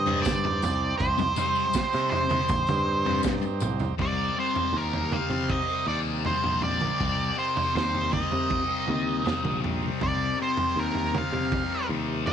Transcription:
Already playing: G2 C4 D#4 G4 C5 D#5
0.06 C3 G3 C4, floor tom
0.22 D5, kick, mid tom, tambourine
0.27 snare
0.44 muted distorted electric guitar stroke, floor tom
0.62 C2, floor tom, tambourine
0.98 C2 C5, kick, floor tom, tambourine
1.18 muted distorted electric guitar stroke, floor tom, tambourine
1.36 C3 G3 C4, floor tom, tambourine
1.55 tambourine
1.73 muted distorted electric guitar stroke, kick, snare, tambourine
1.93 C3 G3 C4, tambourine
2.11 C5, floor tom
2.29 C3 G3 C4, floor tom, mid tom, tambourine
2.48 A#1, muted distorted electric guitar stroke, kick, floor tom, mid tom, tambourine
2.67 G2, floor tom, mid tom, tambourine
3.05 C3 G3 C4, floor tom
3.23 kick, snare, tambourine
3.42 muted distorted electric guitar stroke, tambourine
3.60 C2, mid tom, tambourine
3.79 floor tom, tambourine
3.98 C2 C3 G3 C4 D#4 G4 A#4 D5, kick, floor tom
4.36 C3 G3 C4 C5
4.55 G3 C4, floor tom
4.73 D#2 C3 G3 C4
4.78 A#4
4.93 floor tom
5.11 C3 G3 C4 F5, floor tom, mid tom
5.30 C3 G3 C4, floor tom
5.50 D#5, kick, floor tom
5.68 G3 C4
5.86 D#2 C3 G3 C4 D5
6.24 C3 G3 C4 C5, floor tom
6.43 A#1 G3 C4, floor tom
6.62 C3 G3 C4 D5, floor tom
6.80 G3 C4, mid tom
6.99 C2 C3 G3 C4, kick, floor tom
7.36 C3 G3 C4 C5
7.56 G3 C4, floor tom
7.74 D#2 C3 G3 C4 C5, snare, floor tom
7.95 floor tom
8.12 C3 G3 C4 D#5, kick, floor tom, mid tom
8.31 C3 G3 C4, floor tom
8.50 kick, floor tom
8.68 G3 C4
8.86 D#2 C3 G3 C4, mid tom
9.24 C3 G3 C4, snare, floor tom
9.43 A#1 G3 C4, mid tom
9.62 C3 G3 C4, floor tom
9.83 G3 C4
10.01 C2 C3 G3 C4 D5, kick, floor tom
10.37 C3 G3 C4
10.42 C5
10.57 G3 C4, floor tom
10.75 D#2 C3 G3 C4
10.79 A#4
10.95 floor tom
11.13 C3 G3 C4, floor tom, mid tom
11.18 F5
11.33 C3 G3 C4, floor tom
11.52 kick, floor tom
11.70 G3 C4
11.89 D#2 C3 G3 C4
12.26 C3 G3 C4 D#5, floor tom

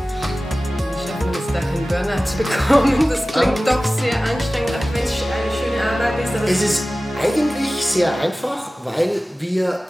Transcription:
Already playing: F#1 C#3 G#3 F#4
0.09 closed hi-hat
0.23 G#1 F#3 G#3 C#4 F#4 G#4, clap, closed hi-hat, tambourine
0.37 closed hi-hat
0.51 C#2 F3 G#3 C#4 F4 G#4, closed hi-hat, tambourine
0.65 closed hi-hat
0.79 C#5, kick, closed hi-hat, tambourine
0.93 closed hi-hat
1.06 closed hi-hat, tambourine
1.20 C#2 A#4, closed hi-hat
1.34 G#4, clap, closed hi-hat, tambourine
1.48 C#2 F3 G#3 C#4 F4 A#4, closed hi-hat
1.62 C#3 A#4, kick, closed hi-hat, tambourine
1.76 closed hi-hat
1.90 G#4, kick, closed hi-hat, tambourine
2.04 closed hi-hat
2.17 C#2 F3 G#3 C#4 F4 G#4 C#5, kick, closed hi-hat
2.31 closed hi-hat
2.45 clap, closed hi-hat, tambourine
2.59 C#2, closed hi-hat
2.73 F1 F3 G#3 C#4 F4 G#4, closed hi-hat, tambourine
2.87 F#1, closed hi-hat
3.01 A1 A3 E4 E5, kick, snare, closed hi-hat, tambourine
3.15 snare, closed hi-hat
3.29 snare, closed hi-hat, tambourine
3.42 G#1 E3 A3 C#4 E4 A4 C#5, snare, closed hi-hat
3.56 A4, snare, closed hi-hat, tambourine
3.70 A1, snare, closed hi-hat
3.84 A2 A4, snare, closed hi-hat, tambourine
3.98 E3 A3 C#4 E4 A4, snare, closed hi-hat
4.12 A2, kick, snare, closed hi-hat, tambourine
4.26 snare, closed hi-hat
4.40 A1 C#5, snare, closed hi-hat, tambourine
4.54 snare, closed hi-hat
4.67 C#2 E3 A3 C#4 E4 A4, snare, closed hi-hat, tambourine
4.81 C#2, snare, closed hi-hat
4.95 C#2 C#3 G#3 C#4 F4 G#4 C#5, kick, crash, tambourine

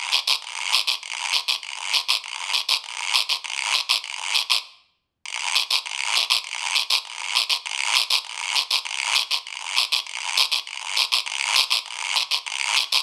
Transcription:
0.12 short guiro
0.27 short guiro
0.42 long guiro
0.73 short guiro
0.87 short guiro
1.03 long guiro
1.33 short guiro
1.48 short guiro
1.63 long guiro
1.94 short guiro
2.09 short guiro
2.24 long guiro
2.54 short guiro
2.69 short guiro
2.84 long guiro
3.14 short guiro
3.29 short guiro
3.44 long guiro
3.74 short guiro
3.89 short guiro
4.04 long guiro
4.35 short guiro
4.50 short guiro
5.26 long guiro
5.55 short guiro
5.70 short guiro
5.86 long guiro
6.16 short guiro
6.30 short guiro
6.44 long guiro
6.75 short guiro
6.90 short guiro
7.05 long guiro
7.35 short guiro
7.50 short guiro
7.66 long guiro
7.95 short guiro
8.10 short guiro
8.25 long guiro
8.56 short guiro
8.71 short guiro
8.85 long guiro
9.15 short guiro
9.31 short guiro
9.47 long guiro
9.77 short guiro
9.92 short guiro
10.07 long guiro
10.37 short guiro
10.52 short guiro
10.67 long guiro
10.97 short guiro
11.12 short guiro
11.26 long guiro
11.56 short guiro
11.71 short guiro
11.86 long guiro
12.16 short guiro
12.31 short guiro
12.46 long guiro
12.76 short guiro
12.92 short guiro

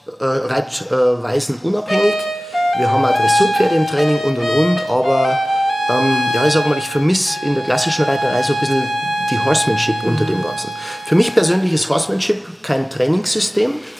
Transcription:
1.88 D#5
2.53 F5
2.73 G5
3.14 G#5
3.56 G5
3.98 D#5
4.40 D#5
5.03 F5
5.24 G5
5.47 G5
5.70 G#5
7.27 G#5

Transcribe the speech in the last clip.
äh, Reitweisen unabhängig. Wir haben auch Dressurpferde im Training und und und, aber ähm, ja, ich sag mal, ich vermisse in der klassischen Reiterei so ein bisschen die Horsemanship unter dem Ganzen. Für mich persönlich ist Horsemanship kein Trainingssystem,